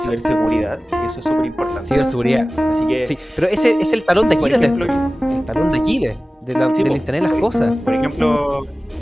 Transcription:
0.25 0.59 D#4 medium
0.92 1.09 F4 medium
1.26 1.42 D#4 medium
1.59 1.75 F4 medium
1.91 2.08 C4 medium
2.25 2.42 A#3 medium
2.58 2.91 D#4 medium
3.57 3.91 D#4 medium
4.22 4.39 D#4 medium
4.56 4.73 A#3 medium
4.89 5.06 C#4 medium
5.22 5.39 C4 medium
5.56 5.90 D#4 medium
6.55 6.89 D#4 medium
7.21 7.38 D#4 medium
7.54 7.71 A#3 medium
7.87 8.04 C4 medium
8.20 8.36 A#3 medium

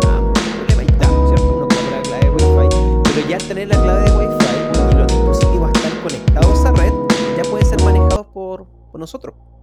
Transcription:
0.00 0.33 G#1 loud
0.00 0.98 E3 medium
0.00 0.99 G#3 medium
0.00 1.00 A#3 medium
0.00 1.01 C#4 medium
0.00 1.02 F#4 medium
0.00 0.32 A#4 medium
0.00 0.33 A#5 medium
0.00 kick loud
0.00 closed hi-hat medium
0.35 snare loud
0.35 clap medium
0.35 closed hi-hat medium
0.69 kick medium
0.69 closed hi-hat medium
0.88 kick loud
1.00 1.50 C#2 loud
1.00 2.34 C#3 medium
1.00 2.35 E3 medium
1.00 2.33 B4 loud
1.00 2.34 B5 medium
1.00 kick loud
1.00 closed hi-hat loud
1.04 2.36 G#3 medium
1.04 2.37 B3 medium
1.08 2.38 D#4 medium
1.37 kick medium
1.37 closed hi-hat medium
1.71 snare loud
1.71 clap loud
1.71 closed hi-hat medium
2.04 closed hi-hat medium
2.22 kick medium
2.33 3.68 D#3 medium
2.33 3.69 F#3 medium
2.37 2.69 D#2 loud
2.37 3.70 A#3 medium
2.37 3.71 C#4 medium
2.37 2.55 A#4 medium
2.37 2.55 A#5 medium
2.37 closed hi-hat medium
2.42 3.72 F#4 medium
2.55 2.69 C#5 medium
2.55 2.70 C#6 medium
2.70 3.02 A#1 loud
2.70 3.01 A#4 medium
2.70 3.02 A#5 medium
2.70 closed hi-hat medium
3.05 snare loud
3.05 clap medium
3.05 closed hi-hat medium
3.40 closed hi-hat medium
3.71 4.20 G#1 loud
3.71 4.73 D#3 medium
3.71 4.70 G#3 medium
3.71 4.72 A#3 medium
3.71 4.75 B3 medium
3.71 5.03 D#5 loud
3.71 5.04 D#6 medium
3.71 kick loud
3.71 closed hi-hat loud
3.75 4.75 F#4 medium
4.07 kick medium
4.07 closed hi-hat medium
4.40 snare loud
4.40 clap loud
4.40 closed hi-hat medium
4.70 6.37 E3 medium
4.70 6.38 G#3 medium
4.74 5.35 A#1 loud
4.74 6.39 A#3 medium
4.74 6.40 C#4 medium
4.74 closed hi-hat medium
4.78 6.41 F#4 medium
4.92 kick medium
5.08 5.25 A#4 medium
5.08 5.25 A#5 medium
5.08 closed hi-hat medium
5.26 5.40 C#5 medium
5.26 5.40 C#6 medium
5.41 5.72 G#1 medium
5.41 5.72 A#4 medium
5.41 5.73 A#5 medium
5.41 kick medium
5.41 closed hi-hat medium
5.75 snare loud
5.75 clap medium
5.75 closed hi-hat loud
6.09 closed hi-hat medium
6.28 kick loud
6.39 6.90 C#2 loud
6.39 7.73 C#3 medium
6.39 7.74 E3 medium
6.39 7.73 B4 loud
6.39 kick loud
6.43 7.75 G#3 medium
6.43 7.76 B3 medium
6.43 7.74 B5 medium
6.43 closed hi-hat loud
6.47 7.77 D#4 medium
6.76 kick medium
6.76 closed hi-hat medium
7.10 snare loud
7.10 clap loud
7.10 closed hi-hat medium
7.44 closed hi-hat medium
7.61 kick medium
7.72 8.16 D#3 medium
7.72 8.16 F#3 medium
7.77 8.08 D#2 loud
7.77 8.16 A#3 medium
7.77 8.16 C#4 medium
7.77 7.95 A#4 medium
7.77 7.95 A#5 medium
7.77 closed hi-hat loud
7.81 8.16 F#4 medium
7.97 8.10 C#5 medium
7.97 8.10 C#6 medium
8.11 8.16 A#1 loud
8.11 8.16 A#4 medium
8.11 8.16 A#5 medium
8.11 closed hi-hat medium

